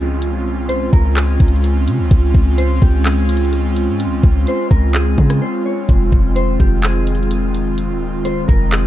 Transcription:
0.00 0.35 C#2 loud
0.00 8.87 G#3 medium
0.00 8.87 C4 medium
0.00 5.85 C#4 medium
0.00 8.87 F4 medium
0.00 downlifter medium
0.22 closed hi-hat medium
0.34 0.90 C2 loud
0.69 0.91 C5 medium
0.69 closed hi-hat medium
0.93 1.38 C#2 loud
0.93 1.15 A#4 medium
0.93 kick medium
1.16 1.61 G#4 medium
1.16 clap loud
1.16 closed hi-hat medium
1.40 1.89 C#2 loud
1.40 kick loud
1.40 closed hi-hat medium
1.48 closed hi-hat medium
1.56 closed hi-hat soft
1.64 closed hi-hat medium
1.87 2.00 C#3 loud
1.87 closed hi-hat medium
1.99 2.10 C#2 loud
2.11 2.34 C#2 loud
2.11 kick loud
2.11 closed hi-hat medium
2.34 2.80 C#2 loud
2.34 kick loud
2.58 2.81 C5 medium
2.58 closed hi-hat medium
2.82 3.90 C#2 loud
2.82 3.05 G4 medium
2.82 kick medium
3.05 3.50 G#4 medium
3.05 clap loud
3.05 closed hi-hat medium
3.29 closed hi-hat medium
3.37 closed hi-hat medium
3.45 closed hi-hat soft
3.53 closed hi-hat medium
3.76 closed hi-hat medium
3.88 4.07 G#2 medium
4.00 closed hi-hat medium
4.06 4.23 C#2 loud
4.23 4.46 C#2 loud
4.23 kick loud
4.47 4.70 C5 medium
4.47 closed hi-hat medium
4.71 5.16 C#2 loud
4.71 4.93 A#4 medium
4.71 kick medium
4.94 5.39 G#4 medium
4.94 clap loud
4.94 closed hi-hat medium
5.18 5.41 C#3 loud
5.18 kick loud
5.18 closed hi-hat soft
5.30 cross-stick medium
5.30 closed hi-hat medium
5.42 5.64 C5 medium
5.66 5.88 C#5 medium
5.89 6.12 F1 loud
5.89 8.87 D#3 medium
5.89 kick loud
5.89 closed hi-hat medium
6.12 6.58 F1 loud
6.12 kick medium
6.36 6.58 C5 medium
6.36 closed hi-hat medium
6.60 7.91 F1 loud
6.60 6.82 G4 medium
6.60 kick loud
6.83 7.28 G#4 medium
6.83 clap loud
6.83 closed hi-hat medium
7.07 closed hi-hat medium
7.15 closed hi-hat medium
7.23 closed hi-hat soft
7.31 closed hi-hat medium
7.55 closed hi-hat medium
7.78 closed hi-hat medium
7.90 8.46 D#1 loud
8.25 8.48 C5 medium
8.25 closed hi-hat medium
8.48 8.87 F1 loud
8.48 8.71 A#4 medium
8.48 kick loud
8.72 8.87 G#4 medium
8.72 clap loud
8.72 closed hi-hat medium

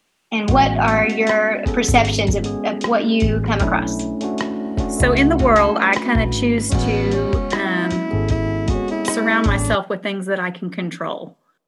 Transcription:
0.48 1.00 A1 medium
0.48 1.60 G#3 medium
0.48 1.60 B3 medium
0.48 1.61 C#4 medium
0.48 1.61 F#4 medium
0.48 kick medium
0.48 closed hi-hat medium
0.88 closed hi-hat soft
1.09 closed hi-hat soft
1.27 cross-stick medium
1.27 closed hi-hat medium
1.65 2.40 B3 medium
1.65 2.40 C#4 medium
1.65 2.40 G#4 medium
1.65 2.41 A4 medium
1.65 muted fingered electric bass stroke soft
1.65 kick medium
1.65 cross-stick soft
1.65 closed hi-hat medium
1.88 2.54 G#1 medium
1.88 kick medium
2.05 closed hi-hat medium
2.27 kick medium
2.27 closed hi-hat soft
2.42 3.55 G#3 medium
2.42 3.55 B3 medium
2.42 3.56 C#4 medium
2.42 3.56 G#4 medium
2.42 closed hi-hat medium
2.81 cross-stick medium
2.81 closed hi-hat medium
3.20 3.62 A1 medium
3.20 kick medium
3.20 closed hi-hat medium
3.46 cross-stick soft
3.60 4.12 B1 medium
3.60 4.18 A3 medium
3.60 4.18 C#4 medium
3.60 4.19 D4 medium
3.60 4.19 E4 medium
3.60 kick medium
3.60 closed hi-hat medium
3.99 closed hi-hat soft
4.20 4.74 A3 medium
4.20 4.75 C#4 medium
4.20 4.75 D4 medium
4.20 4.76 F#4 medium
4.20 closed hi-hat soft
4.38 cross-stick medium
4.38 closed hi-hat medium
4.77 4.97 A3 medium
4.77 4.98 C#4 medium
4.77 4.99 D4 medium
4.77 4.99 F#4 medium
4.77 muted fingered electric bass stroke soft
4.77 kick medium
4.77 closed hi-hat soft
4.98 5.66 C#2 medium
4.98 6.46 A3 medium
4.98 6.46 C#4 medium
4.98 6.47 D4 medium
4.98 6.47 F#4 medium
4.98 kick medium
5.17 closed hi-hat medium
5.39 5.56 C#4 medium
5.39 5.55 F#4 medium
5.39 kick medium
5.39 closed hi-hat soft
5.56 5.77 E4 medium
5.56 5.77 A4 medium
5.56 closed hi-hat medium
5.79 6.69 F#4 medium
5.79 6.69 B4 medium
5.93 cross-stick medium
5.93 closed hi-hat medium
6.15 6.36 B1 medium
6.15 kick medium
6.32 6.67 G#1 medium
6.32 closed hi-hat medium
6.58 cross-stick soft
6.69 8.03 G#3 medium
6.69 8.03 B3 medium
6.69 6.78 C#4 medium
6.69 kick loud
6.69 closed hi-hat medium
6.69 crash medium
6.74 7.24 A1 medium
6.74 7.16 B3 medium
6.74 8.04 C#4 medium
6.74 8.04 F#4 medium
7.12 7.55 C#4 medium
7.12 closed hi-hat medium
7.33 kick medium
7.33 closed hi-hat soft
7.50 8.30 E4 medium
7.50 cross-stick medium
7.50 closed hi-hat medium
7.90 muted fingered electric bass stroke soft
7.90 cross-stick soft
7.90 closed hi-hat medium
8.11 8.77 G#1 medium
8.11 8.65 B3 medium
8.11 8.65 C#4 medium
8.11 8.64 G#4 medium
8.11 8.66 A4 medium
8.29 8.71 E4 medium
8.29 kick medium
8.29 closed hi-hat medium
8.66 9.75 G#3 medium
8.66 9.75 B3 medium
8.66 8.75 C4 soft
8.66 8.90 F#4 medium
8.66 9.75 G#4 medium
8.66 kick medium
8.66 closed hi-hat medium
8.75 9.75 C#5 medium
8.88 9.06 E4 medium
8.88 closed hi-hat soft
9.05 cross-stick medium
9.05 closed hi-hat medium
9.09 9.49 E4 medium
9.30 cross-stick soft
9.44 9.75 A1 medium
9.44 9.75 D4 medium
9.44 kick medium
9.44 closed hi-hat medium
9.65 closed hi-hat soft
9.70 cross-stick soft

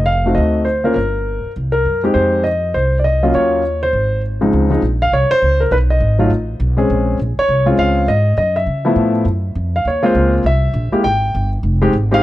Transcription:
0.00 0.34 F1 medium
0.06 0.37 F5 medium
0.26 0.65 A3 medium
0.26 0.65 C4 soft
0.26 0.65 D#4 soft
0.26 0.65 F#4 medium
0.35 0.94 D2 medium
0.35 0.67 D#5 medium
0.65 0.97 C5 medium
0.84 0.95 A#3 medium
0.84 0.95 C#4 medium
0.84 0.95 F4 medium
0.84 0.93 A#4 medium
0.94 1.41 G1 medium
0.94 1.51 A#4 medium
1.44 muted upright bass stroke soft
1.56 1.84 C2 medium
1.72 2.01 A#4 medium
1.85 2.13 F#2 medium
2.03 2.43 G#3 medium
2.03 2.43 C4 medium
2.03 2.43 D#4 medium
2.03 2.43 G4 medium
2.14 2.71 F2 medium
2.14 2.45 C5 medium
2.44 2.75 D#5 medium
2.74 3.31 C2 medium
2.74 2.97 C5 medium
2.99 3.05 D5 medium
3.04 3.32 D#5 medium
3.23 3.62 F#3 medium
3.23 3.62 A#3 medium
3.23 3.62 C#4 medium
3.23 3.62 F4 medium
3.34 3.90 D#2 medium
3.34 3.83 C#5 medium
3.83 4.21 C5 medium
3.93 4.50 G#1 medium
4.41 4.80 C#2 medium
4.41 4.68 F3 medium
4.41 4.69 G#3 medium
4.41 4.69 C4 medium
4.41 4.70 D#4 medium
4.53 4.82 C#2 medium
4.70 4.81 F3 medium
4.70 4.81 G#3 medium
4.70 4.81 C4 medium
4.70 4.82 D#4 medium
4.82 5.11 A#1 medium
5.02 5.12 F5 medium
5.12 5.29 C2 medium
5.12 5.31 C#5 medium
5.30 5.61 C5 loud
5.30 muted upright bass stroke soft
5.42 5.71 C#2 medium
5.61 5.72 A#4 medium
5.71 6.00 B1 medium
5.71 5.77 B4 medium
5.90 6.75 D#5 medium
6.00 6.29 G#1 medium
6.19 6.29 F#3 medium
6.19 6.29 A3 medium
6.19 6.30 D#4 medium
6.19 6.30 F4 medium
6.30 6.59 A1 medium
6.60 6.89 B1 medium
6.77 7.16 G#3 medium
6.77 7.17 C4 medium
6.77 7.17 C#4 medium
6.77 7.17 G#4 medium
6.90 7.18 A#1 medium
7.19 7.36 A#1 medium
7.38 7.66 C#5 loud
7.38 muted upright bass stroke soft
7.49 7.77 C2 medium
7.66 8.05 G#3 medium
7.66 8.06 C4 medium
7.66 8.05 C#4 medium
7.66 8.06 F4 medium
7.77 8.07 C#2 medium
7.77 8.09 F5 loud
8.08 8.36 G#2 medium
8.08 8.36 D#5 medium
8.37 8.66 F#2 medium
8.37 8.56 D#5 medium
8.56 9.11 E5 medium
8.66 8.95 C#3 medium
8.85 9.24 F3 medium
8.85 9.24 A3 medium
8.85 9.24 B3 medium
8.85 9.24 E4 medium
8.96 9.24 A2 medium
9.25 9.54 F#2 medium
9.55 9.84 F2 medium
9.76 9.87 F5 medium
9.85 10.14 D#2 medium
9.85 10.03 C#5 medium
10.03 10.42 G#3 medium
10.03 10.42 A#3 medium
10.03 10.42 C4 medium
10.03 10.42 F4 medium
10.03 10.32 C5 medium
10.14 10.43 C#2 medium
10.44 10.73 C2 medium
10.44 10.90 E5 medium
10.74 10.91 A#1 medium
10.92 11.03 G#3 medium
10.92 11.03 A#3 medium
10.92 11.03 E4 medium
10.92 11.03 G4 medium
10.92 muted upright bass stroke soft
11.04 11.33 G#1 medium
11.04 11.48 G5 loud
11.35 11.62 G1 medium
11.63 11.92 F1 medium
11.82 11.92 G#3 medium
11.82 11.92 C4 medium
11.82 11.92 D#4 medium
11.82 11.92 G4 medium
11.93 12.22 G#1 medium
12.11 12.22 G#3 medium
12.11 12.22 C4 medium
12.11 12.22 D#4 medium
12.11 12.22 G4 medium
12.11 12.22 F5 loud

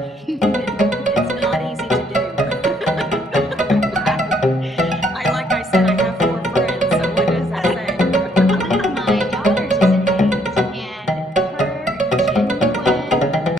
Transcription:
0.00 0.32 C#3 medium
0.00 0.38 D#4 soft
0.00 0.17 B4 medium
0.42 0.72 G#2 medium
0.42 0.55 G#4 loud
0.54 0.67 B4 medium
0.68 0.80 A#4 medium
0.79 1.09 G#3 medium
0.79 0.92 C#5 medium
0.92 1.04 B4 medium
1.06 1.18 C#5 medium
1.16 1.46 A#2 medium
1.16 1.30 D#5 loud
1.30 1.42 B4 medium
1.42 1.77 A#4 medium
1.42 1.79 C#5 medium
1.53 1.82 D#3 medium
1.79 1.91 A#4 medium
1.90 2.29 B2 medium
1.90 2.14 G#4 medium
1.90 2.12 B4 medium
2.15 2.38 C#5 medium
2.15 2.39 E5 medium
2.38 2.77 C#3 medium
2.38 2.51 D#5 medium
2.52 2.63 B4 medium
2.64 2.86 A#4 medium
2.64 2.88 C#5 loud
2.87 3.25 D#3 medium
2.87 3.00 B4 medium
3.01 3.12 A#4 medium
3.12 3.34 E4 medium
3.12 3.32 G#4 medium
3.35 3.63 C#3 medium
3.35 3.58 G#4 medium
3.35 3.56 C#5 loud
3.59 3.82 B4 medium
3.59 3.79 D#5 medium
3.70 3.99 C#2 medium
3.83 3.95 E5 loud
3.96 4.07 F#5 loud
4.06 4.35 D#3 medium
4.06 4.19 G#5 loud
4.19 4.31 E5 medium
4.31 4.76 D#5 medium
4.31 4.72 F#5 loud
4.43 4.71 C3 medium
4.78 5.17 E3 medium
4.78 4.91 E5 loud
4.92 5.03 G#5 medium
5.03 5.25 F#5 medium
5.03 5.26 A#5 loud
5.25 5.64 D#3 medium
5.25 5.49 E5 medium
5.25 5.46 G#5 medium
5.50 5.73 D#5 medium
5.50 5.74 F#5 loud
5.73 6.11 F#3 medium
5.73 5.86 E5 loud
5.88 5.99 D#5 loud
5.99 6.21 A#4 medium
5.99 6.22 C#5 loud
6.20 6.49 E3 medium
6.20 6.44 E4 medium
6.20 6.45 G#4 loud
6.45 6.56 A#4 loud
6.56 6.84 B2 medium
6.56 6.68 C#5 loud
6.69 6.80 B4 loud
6.81 6.92 C#5 loud
6.91 7.20 E3 medium
6.91 7.04 D#5 loud
7.04 7.16 B4 medium
7.17 7.61 G#4 medium
7.17 7.64 C#5 loud
7.28 7.56 E2 medium
7.64 7.92 F3 medium
7.64 7.87 G#4 medium
7.64 7.88 B4 loud
7.88 8.00 D5 loud
8.00 8.28 F2 medium
8.00 8.12 B4 medium
8.14 8.36 A#4 medium
8.14 8.33 C#5 loud
8.36 8.65 F#2 medium
8.36 8.48 B4 loud
8.49 8.60 G#4 medium
8.61 8.72 A#4 loud
8.71 8.99 A#2 medium
8.71 8.84 G#4 medium
8.84 8.95 F#4 loud
8.97 9.08 A#4 medium
9.08 9.36 G#2 medium
9.08 9.20 G#4 loud
9.21 9.32 B4 medium
9.33 9.44 A#4 loud
9.45 9.74 G#3 medium
9.45 9.57 C#5 loud
9.57 9.69 B4 loud
9.71 9.82 C#5 loud
9.81 10.11 F#2 medium
9.81 10.05 B4 medium
9.81 10.06 D#5 loud
10.07 10.31 A#4 medium
10.07 10.28 C#5 loud
10.19 10.50 C#2 medium
10.32 10.44 B4 loud
10.46 10.58 A#4 medium
10.57 10.98 B2 medium
10.57 11.32 F#4 medium
10.57 11.87 B4 loud
11.08 11.50 D#3 medium
11.36 11.60 F#4 medium
11.36 11.61 C#5 loud
11.59 12.01 C#3 medium
11.59 11.86 D#5 medium
11.87 11.99 E5 loud
12.00 12.12 C#5 medium
12.12 12.30 B2 medium
12.12 12.19 D#5 loud
12.19 12.26 C#5 loud
12.28 12.46 D#5 loud
12.36 12.54 G#2 medium
12.50 12.62 B4 medium
12.61 12.79 A#2 medium
12.61 12.74 C#5 loud
12.75 12.86 A#4 medium
12.86 13.12 B2 medium
12.86 13.09 D#4 medium
12.86 13.09 F#4 medium
12.86 13.07 B4 loud
13.11 13.56 B3 medium
13.11 13.56 D#4 medium
13.11 13.58 G#4 loud
13.22 13.33 C#3 medium
13.34 13.45 D#3 medium
13.46 13.58 E3 medium

